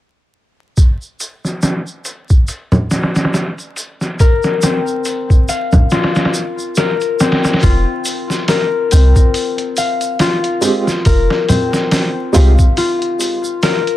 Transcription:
0.77 kick, open hi-hat, shaker
1.02 shaker
1.20 open hi-hat, shaker
1.45 snare, shaker
1.62 snare, open hi-hat, shaker
1.87 shaker
2.05 open hi-hat, shaker
2.29 kick, shaker
2.48 open hi-hat, shaker
2.72 closed hi-hat, low conga, shaker
2.91 snare, open hi-hat, shaker
3.03 snare, open hi-hat
3.15 snare, open hi-hat, shaker
3.25 snare, open hi-hat
3.34 snare, open hi-hat, shaker
3.58 closed hi-hat, shaker
3.76 open hi-hat, shaker
4.01 snare, shaker
4.19 A#4, kick, open hi-hat, shaker
4.43 snare, shaker
4.62 C4, snare, open hi-hat, shaker
4.87 shaker
5.05 open hi-hat, shaker
5.30 kick, shaker
5.49 F5, open hi-hat, shaker
5.72 kick, low conga, shaker
5.90 F4, snare, open hi-hat, shaker
6.04 snare, open hi-hat
6.15 snare, open hi-hat, shaker
6.25 snare, open hi-hat
6.34 shaker
6.59 shaker
6.76 A#4, snare, open hi-hat, shaker
7.01 closed hi-hat, shaker
7.20 C4, snare, open hi-hat, shaker
7.32 snare, open hi-hat
7.44 snare, open hi-hat, shaker
7.53 snare, open hi-hat
7.62 F1 F4, kick, open hi-hat, shaker
8.05 open hi-hat, shaker
8.30 snare, shaker
8.48 A#4, snare, open hi-hat, shaker
8.91 C2 C4, open hi-hat, shaker
9.16 kick, shaker
9.34 open hi-hat, shaker
9.58 closed hi-hat
9.77 F5, open hi-hat, shaker
10.01 closed hi-hat, shaker
10.19 F4, snare, open hi-hat, shaker
10.44 closed hi-hat
10.61 G#3 C4 F4 G4, open hi-hat, shaker
10.87 snare, shaker
11.05 F1 A#4, kick, open hi-hat, shaker
11.30 snare
11.49 C4, open hi-hat, low conga, shaker
11.73 snare, shaker
11.91 snare, open hi-hat, shaker
12.33 C2 G#3 C4 F4 G4 F5, open hi-hat, shaker
12.59 kick, shaker
12.77 F4, open hi-hat, shaker
13.02 closed hi-hat
13.20 open hi-hat, shaker
13.44 shaker
13.63 A#4, snare, open hi-hat, shaker
13.87 closed hi-hat

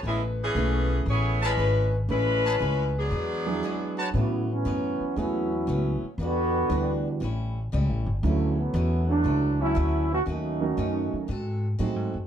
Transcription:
0.03 A1 G#3 A3 C#4 E4 G#4
0.07 B3 B4
0.42 E3 B3 C#4 G#4
0.55 B1 A3 C#4 G#4 B4
1.06 A1 A3 C#4 E4 G#4
1.10 B3 B4 C#5
1.41 G#3 C#4 E4 G#4 B4 C#5 A5
1.57 G#1 A3 C#4 G#4 B4
2.09 A1 G#3 A3 C#4 E4 G#4 B4
2.44 G#4 B4 C#5 A5
2.59 C#2 A3 C#4 G#4 B4
2.98 F#3 B3 D4 G#4
3.11 E2 E3 G#3 D4 F#4
3.46 F#3 D4 E4 G#4
3.63 E3 G#3 D4 F#4
3.98 F#4 B4 C#5 A5
4.14 A2 C#3 E3 F#3 A3 B3 C#4 F#4
4.50 E3 F#3 B3 C#4
4.65 F#2 A2 F#3 B3 C#4
5.00 muted upright bass stroke
5.16 E2 A2 E3 F#3 A3 B3 C#4 E4 G#4
5.67 C#2 A2 F#3 B3 C#4
6.02 muted upright bass stroke
6.18 E2 D3 E3 G3 B3 D4 F#4
6.23 F#4
6.69 D2 E3 G3 B3 D4 F#4
7.20 A1 A2 G3 C#4 E4
7.72 C#2 A2 G3 C#4 E4
7.89 A1
8.06 G1
8.23 D2 C#3 D3 E3 F#3 A3 C#4 E4
8.57 E3 F#3 A3 B3
8.74 E2 D3 F#3 C#4 E4
9.07 E3 F#3 A3 D4
9.24 C#2 D3 F#3 C#4 E4
9.60 F#3 A3 C#4 E4
9.75 D2 D3 F#3 C#4 E4
10.11 E3 A3 C#4 F#4
10.26 D#2 D#3 F#3 A3 C#4 D#4 F#4
10.61 D#3 F#3 A3 C#4 F#4
10.77 F#2 D#3 A3 C#4 F#4
11.13 muted upright bass stroke
11.28 G#2 G#3 C4 F#4 A4
11.79 A2 F#3 G#3 A3 C4 D#4 F#4 G#4 A4
11.96 G#2
12.14 F#2

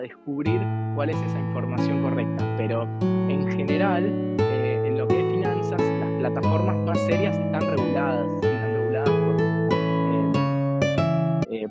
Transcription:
0.46 A2
1.13 E3
1.78 E3 C#4
2.39 A2
3.01 F#3
3.68 F#3 D4
4.39 A2 A4
5.10 E3 F#4
5.45 G#4
5.78 E3 C#4 A4
6.43 G#2 B4
6.95 C#5
7.11 E3 D5
7.61 C#5
7.77 E3 D4 B4
8.42 A2 A4
9.06 E3 G#4
9.38 A4
9.71 E3 C#4 B4
10.34 C#3 C#5
10.82 D5
10.98 E3 E5

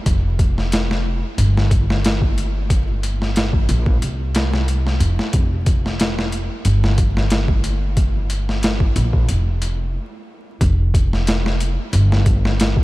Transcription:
0.06 F1, kick, closed hi-hat
0.39 kick, closed hi-hat
0.58 snare
0.72 snare, closed hi-hat
0.91 snare
1.38 G1, closed hi-hat
1.57 snare
1.71 kick, closed hi-hat
1.90 snare
2.04 snare, closed hi-hat
2.22 kick
2.38 closed hi-hat
2.70 kick, closed hi-hat
3.03 closed hi-hat
3.22 snare
3.36 snare, closed hi-hat
3.53 kick
3.69 A#1, closed hi-hat
3.86 kick
4.02 C2, closed hi-hat
4.35 snare, closed hi-hat
4.53 snare
4.68 closed hi-hat
4.87 snare
5.00 F1, closed hi-hat
5.19 snare
5.33 F1, kick, closed hi-hat
5.66 kick, closed hi-hat
5.86 snare
6.00 snare, closed hi-hat
6.19 snare
6.32 closed hi-hat
6.65 G1, closed hi-hat
6.84 snare
6.98 kick, closed hi-hat
7.17 snare
7.30 snare, closed hi-hat
7.48 kick
7.64 closed hi-hat
7.97 kick, closed hi-hat
8.30 closed hi-hat
8.49 snare
8.63 snare, closed hi-hat
8.80 kick
8.96 A#1, closed hi-hat
9.13 kick
9.29 F1, closed hi-hat
9.62 closed hi-hat
10.61 F1, kick, closed hi-hat
10.94 kick, closed hi-hat
11.13 snare
11.27 snare, closed hi-hat
11.46 snare
11.60 closed hi-hat
11.93 G1, closed hi-hat
12.12 snare
12.26 kick, closed hi-hat
12.45 snare
12.60 snare, closed hi-hat
12.77 kick

